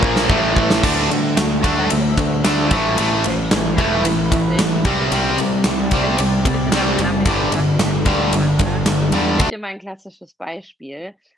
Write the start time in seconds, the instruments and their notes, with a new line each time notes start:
Already playing: picked electric bass A#1, distorted electric guitar A#2 F3 A#3, analog synth pad A#3 F4 C5
0.03 kick
0.16 snare
0.29 picked electric bass A1, distorted electric guitar A2 E3 A3, analog synth pad A3 E4 B4, kick
0.56 kick
0.70 snare
0.82 picked electric bass D2, distorted electric guitar D3 A3 D4, analog synth pad D4 A4 E5, kick, crash
1.10 distorted electric guitar D3 A3, picked electric bass D3, ride
1.37 picked electric bass D2, distorted electric guitar D3 A3, snare, ride
1.63 distorted electric guitar D3 A3 D4, kick, ride
1.90 picked electric bass D2, distorted electric guitar D3 A3, ride
2.18 distorted electric guitar D3 A3, kick, ride
2.44 picked electric bass D2, distorted electric guitar D3 A3 D4, snare, ride
2.71 picked electric bass A1, distorted electric guitar A2 E3 A3, analog synth pad A3 E4 B4, kick, ride
2.97 picked electric bass A1, distorted electric guitar A2 E3 A3, ride
3.24 picked electric bass A1, distorted electric guitar A2 E3, ride
3.51 picked electric bass A1, distorted electric guitar A2 E3, snare, ride
3.77 picked electric bass E1, distorted electric guitar A2 E3 A3, kick, ride
4.05 picked electric bass A1, distorted electric guitar A2 E3, ride
4.31 distorted electric guitar A2 E3, kick, ride
4.58 picked electric bass A1, distorted electric guitar A2 E3, snare, ride
4.85 picked electric bass C2, distorted electric guitar C3 G3 C4, analog synth pad C4 G4 D5, kick, ride
5.12 picked electric bass C2, distorted electric guitar C3 G3 C4, ride
5.38 picked electric bass C3, distorted electric guitar C3 G3, ride
5.64 picked electric bass C2, distorted electric guitar C3 G3, snare, ride
5.91 distorted electric guitar C3 G3 C4, kick, ride
6.18 picked electric bass C2, distorted electric guitar C3 G3, ride
6.45 distorted electric guitar C3 G3, kick, ride
6.72 picked electric bass C2, distorted electric guitar C3 G3 C4, snare, ride
6.98 picked electric bass F#1, distorted electric guitar C3 G3, ride
7.25 picked electric bass G1, distorted electric guitar G2 D3 G3, analog synth pad G3 D4 A4, kick, ride
7.51 picked electric bass G1, distorted electric guitar G2 D3, ride
7.78 picked electric bass G1, distorted electric guitar G2 D3, snare, ride
8.05 picked electric bass D2, distorted electric guitar G2 D3 G3, kick, ride
8.31 picked electric bass G1, distorted electric guitar G2 D3, ride
8.59 distorted electric guitar G2 D3, kick, ride
8.85 picked electric bass G1, distorted electric guitar G2 D3, snare, ride
9.12 picked electric bass E2, distorted electric guitar G2 D3 G3, ride
9.39 picked electric bass D2, distorted electric guitar D3 A3 D4, analog synth pad D4 E5, kick, ride